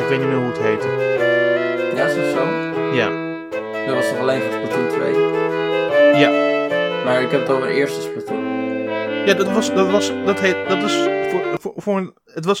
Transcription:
0.00 E3 B3 E4 G#4 B4
0.20 B4
0.24 A4
0.39 G#4
0.59 A4
0.78 C3 G#4 B4
0.98 C5
1.16 B2 B3 F4 B4 D5
1.57 E5
1.77 C5
1.95 D3 F4 D5
2.15 C5
2.33 E3 B3 E4 A4 B4
2.37 E3
2.73 E3 B3 E4 G#4
3.51 A2 A3 E4 A4 C5
3.73 E5
3.94 D5
4.14 B4
4.33 E4 C5
4.51 A4
4.70 E3 B3 E4 G#4 B4
4.75 E3
4.92 A4
5.14 G#4
5.33 A4
5.50 G#4 B4
5.71 C5
5.88 D3 D4 F4 A4 D5
5.93 D3
6.13 F5
6.33 E5
6.69 F3 A4 D5
6.90 B4
7.06 E3 B3 E4 A4
7.30 C5
7.46 E3 B3 E4 G#4 B4
8.27 A2 C4 E4 C5
8.89 E4
9.09 D4
9.29 C4
9.45 G2 B3 D4 G4 B4
9.68 C4
9.89 D4
10.09 C4
10.24 B3 D4 G4 B4
10.28 D4
10.64 D3 A3 D4 F4 F5
10.87 F4
11.06 G4
11.43 F4 F5

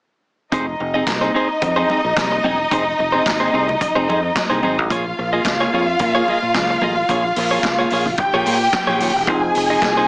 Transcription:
0.52 F1 C4 D#4 G#4 C5 D#5, kick, closed hi-hat
0.67 muted clean electric guitar stroke
0.80 F1, muted clean electric guitar stroke
0.94 C4 D#4 G#4 D#5
1.07 C2, muted clean electric guitar stroke, kick, snare, clap, closed hi-hat, high conga
1.21 C4 D#4 G#4 C5
1.34 C4 D#4 G#4 C5
1.49 muted clean electric guitar stroke
1.62 F2, muted clean electric guitar stroke, kick, closed hi-hat, muted conga
1.76 C4 D#4 G#4 C5
1.90 C4 D#4 G#4 D#5, muted conga
2.04 A#1, muted clean electric guitar stroke
2.17 C2, muted clean electric guitar stroke, kick, snare, clap, closed hi-hat, high conga
2.32 muted clean electric guitar stroke
2.44 E1 C4 D#4 G#4 D#5, high conga
2.59 muted clean electric guitar stroke
2.71 F1 C4 D#4 G#4 C5, kick, closed hi-hat
2.85 muted clean electric guitar stroke
2.99 F1, muted clean electric guitar stroke, muted conga
3.12 C4 D#4 G#4 C5
3.26 G#1, muted clean electric guitar stroke, kick, snare, clap, closed hi-hat, high conga
3.40 C4 D#4 G#4 C5
3.53 C2 C4 D#4 G#4 C5
3.69 low conga
3.81 muted clean electric guitar stroke, kick, closed hi-hat, muted conga
3.95 F1 C4 D#4 G#4 C5
4.08 F2 C4 D#4 G#4 C5, muted conga
4.23 muted clean electric guitar stroke
4.35 muted clean electric guitar stroke, kick, snare, clap, closed hi-hat, high conga
4.50 C2 C4 D#4 G#4 C5
4.62 G#1 C4 D#4 G#4 C5, high conga
4.78 A1, muted clean electric guitar stroke
4.90 A#1 A#3 F4 G#4 C#5 F5, kick, closed hi-hat
5.19 A#1, muted clean electric guitar stroke
5.33 A#3 F4 G#4 D#5
5.45 C#2, muted clean electric guitar stroke, kick, snare, clap, closed hi-hat, high conga
5.60 A#3 F4 G#4 C#5
5.73 F2 A#3 F4 G#4 C#5
5.99 A#2, muted clean electric guitar stroke, kick, closed hi-hat, muted conga
6.15 A#3 F4 G#4 C#5
6.28 A#3 F4 G#4 D#5, muted conga
6.42 A#2, muted clean electric guitar stroke
6.54 C#2, muted clean electric guitar stroke, kick, snare, clap, closed hi-hat, high conga
6.70 muted clean electric guitar stroke
6.81 A1 A#3 F4 G#4 D#5, high conga
6.97 muted clean electric guitar stroke
7.09 A#1 A#3 F4 G#4 C#5, kick, closed hi-hat
7.24 muted clean electric guitar stroke
7.36 A#1, muted clean electric guitar stroke, open hi-hat
7.51 A#3 F4 G#4 C#5
7.63 C#2, muted clean electric guitar stroke, kick, snare, clap, closed hi-hat, high conga
7.79 A#3 F4 G#4 C#5
7.90 A#1 A#3 F4 G#4 C#5, open hi-hat
8.06 low conga
8.18 G4 G5, muted clean electric guitar stroke, kick, closed hi-hat, muted conga
8.33 A#1 A#3 F4 G#4 C#5
8.46 A#2 A#3 F4 G#4 C#5, open hi-hat, muted conga
8.61 muted clean electric guitar stroke
8.72 muted clean electric guitar stroke, kick, snare, clap, closed hi-hat, high conga
8.87 A#1 A#3 F4 G#4 C#5
8.98 D#1 A#3 F4 G#4, open hi-hat, high conga
9.03 C#5
9.15 E1, muted clean electric guitar stroke
9.26 F1 F3 C4 D#4 G#4 C5 G#5, kick, closed hi-hat
9.43 muted clean electric guitar stroke
9.55 F1, muted clean electric guitar stroke, open hi-hat
9.70 C4 D#4 G#4 D#5
9.82 C2, muted clean electric guitar stroke, kick, snare, clap, closed hi-hat, high conga
9.97 C4 D#4 G#4 C5

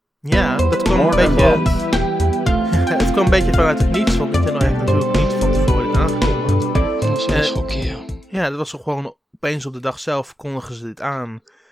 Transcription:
0.32 E1 G3 B3 E4 G4 B4, kick, closed hi-hat
0.59 E2 C5, closed hi-hat
0.72 B4, closed hi-hat
0.86 E1 B4, snare, closed hi-hat
1.13 E1 D5, closed hi-hat
1.26 E1, closed hi-hat
1.39 E1 B4, kick, closed hi-hat
1.66 E1 E5, kick, closed hi-hat
1.80 closed hi-hat
1.93 E1 G4 G5, snare, closed hi-hat
2.20 E2, closed hi-hat
2.33 closed hi-hat
2.46 F1 A3 C4 F4 F5, kick, closed hi-hat
2.73 F2, closed hi-hat
2.87 G5, closed hi-hat
3.00 F1, snare, closed hi-hat
3.27 F1, kick, closed hi-hat
3.40 F1, closed hi-hat
3.54 F1 F5, kick, closed hi-hat
3.80 F1, kick, closed hi-hat
3.94 E5, closed hi-hat
4.07 F1, snare, closed hi-hat
4.34 F2 D5, closed hi-hat
4.47 closed hi-hat
4.61 G1 B2 G3 D4 G4 A4 D5, kick, closed hi-hat
4.88 G2 C5, closed hi-hat
5.01 closed hi-hat
5.14 G1, snare, closed hi-hat
5.41 G1, closed hi-hat
5.55 G1, closed hi-hat
5.68 G1 B4, kick, closed hi-hat
5.95 G1, kick, closed hi-hat
6.08 closed hi-hat
6.22 G1 B4, snare, closed hi-hat
6.48 G2, closed hi-hat
6.62 closed hi-hat
6.75 A1 A3 C4 E4 A4 D5, kick, closed hi-hat
7.02 A2 C5, closed hi-hat
7.16 closed hi-hat
7.29 A1, snare, closed hi-hat
7.56 A1, kick, closed hi-hat
7.69 A1, closed hi-hat
7.82 A1, kick, closed hi-hat
8.09 A1, kick, closed hi-hat
8.23 closed hi-hat
8.36 A1, snare, closed hi-hat
8.63 A2, open hi-hat
8.76 closed hi-hat

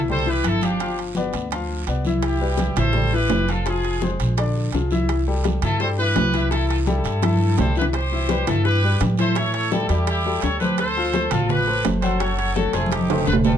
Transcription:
Already playing: C2
0.08 G3 G4 A4 C5, high conga, low conga, long guiro
0.26 E3 E4 G4 B4 E5, high conga
0.43 G1 E4 A4, high conga, high timbale, short guiro
0.61 F3 D4 F4 G4 F5, high conga, high timbale, short guiro
0.80 F3 F4 F5, high conga, high timbale, long guiro
0.98 high conga, high timbale
1.15 B3 B4 D5, high conga, short guiro
1.33 D2, high conga, high timbale, short guiro
1.51 F3 F4 F5, high conga, high timbale, long guiro
1.69 high conga
1.87 C2 B3 B4 D5, high conga, high timbale, short guiro
2.05 E3 E4 E5, high conga, short guiro
2.22 E4 G4, high bongo, high timbale, long guiro
2.40 G3 G4 B4, high bongo, high conga
2.57 high bongo, high conga, high timbale, short guiro
2.76 A1 E3 E4 A4 C5 E5, high conga, low conga, high timbale, short guiro
2.93 G3 G4 A4, high bongo, high conga, low conga, long guiro
3.12 E3 E4 G4 B4 E5, high bongo, high conga
3.30 F1, high bongo, low bongo, high conga, high timbale, low timbale, short guiro
3.48 F3 F4 A4 F5, high bongo, high timbale, short guiro
3.66 F3 F4 G#4 F5, high bongo, high timbale, long guiro
3.84 high bongo, high conga, high timbale
4.02 G#3 G#4 C5, high bongo, high conga, short guiro
4.20 A#1, high conga, high timbale, short guiro
4.37 D3 D4 D5, high bongo, high conga, high timbale, long guiro
4.56 high bongo, high conga
4.72 C2 F3 F4 G#4, high bongo, low bongo, high conga, high timbale, short guiro
4.91 E3 E4 E5, high bongo, high conga, short guiro
5.09 high bongo, high conga, high timbale, long guiro
5.27 G3 G4 A4, high bongo
5.44 high bongo, high conga, high timbale, short guiro
5.62 G2 E3 E4 F4 A4 E5, high conga, low conga, high timbale, short guiro
5.80 G3 G4 A4 C5, high bongo, high conga, long guiro
5.98 E3 E4 G4 B4 E5, high bongo, high conga
6.16 C2, high bongo, low bongo, high conga, high timbale, low timbale, short guiro
6.33 E3 E4 E5, high bongo, high timbale, short guiro
6.50 E3 E4 A4 E5, high bongo, high timbale, long guiro
6.67 F4 A4, high bongo, high conga, high timbale
6.85 G3 E4 G4 A4, high bongo, high conga, short guiro
7.04 G2, high conga, high timbale, short guiro
7.22 E3 E4 E5, high bongo, high conga, high timbale, long guiro
7.35 high conga
7.58 C2 G3 G4 A4 C5, low bongo, low conga, high timbale, low timbale, short guiro
7.76 E3 E4 G4 B4 E5, short guiro
7.81 low bongo, low conga
7.93 G4 C5, high bongo, high conga, high timbale, long guiro
8.11 E3 E4 E5, high bongo, high conga
8.29 G3 G4 B4, high bongo, high conga, high timbale, short guiro
8.47 G2 E3 E4 F4 A4 E5, high conga, low conga, high timbale, short guiro
8.64 G4 B4, high bongo, high conga, long guiro
8.82 G3 G4 B4, high bongo, high conga
9.00 A2, high bongo, low bongo, high conga, high timbale, short guiro
9.17 E3 E4 A4 C5 E5, high bongo, high conga, high timbale, short guiro
9.35 E3 E4 A4 C#5 E5, high bongo, high timbale, long guiro
9.54 A4 C#5, high bongo, high conga, high timbale
9.72 G3 E4 G4 A4, high bongo, high conga, short guiro
9.88 E2 G3 E4 G4 A4, high conga, high timbale, short guiro
10.07 E4 G4, high bongo, high conga, high timbale, long guiro
10.25 G3 G4 A4, high bongo, high conga
10.42 D2 A4 C#5, high bongo, low bongo, high conga, high timbale, short guiro
10.60 A3 G4 A4 B4 C5, high bongo, high conga, short guiro
10.77 A4 C5, high bongo, high conga, high timbale, long guiro
10.96 F3 F4 F5, high bongo, high conga
11.13 A3 A4 C5, high bongo, high conga, high timbale, short guiro
11.31 A1 F3 F4 A4 F5, high conga, low conga, high timbale, short guiro
11.48 G4 B4, high bongo, high conga, low conga, long guiro
11.67 A3 A4 C5, high bongo, high conga
11.85 F#1, high bongo, low bongo, high conga, high timbale, low timbale, short guiro
12.01 F#3 F#4 A4 C5 F#5, high bongo, high conga, high timbale, short guiro
12.18 F#3 F#4 A4 C#5 F#5, high bongo, high timbale, long guiro
12.37 A4 C#5, high bongo, high conga, high timbale
12.54 A3 F#4 A4 C#5, high bongo, high conga, short guiro
12.73 F1 A3 E4 G#4 A4 C5, high conga, high timbale, short guiro
12.86 high conga
12.91 D#4 G4, high bongo, high timbale, long guiro
12.98 high conga
13.10 A3 A4 C5, high bongo, low conga, high timbale
13.21 low conga, high timbale
13.26 E1 F4 B4, high bongo, low bongo, short guiro
13.33 low conga, low timbale
13.44 G3 F4 G4 A4 B4, high bongo, low conga, low timbale, short guiro

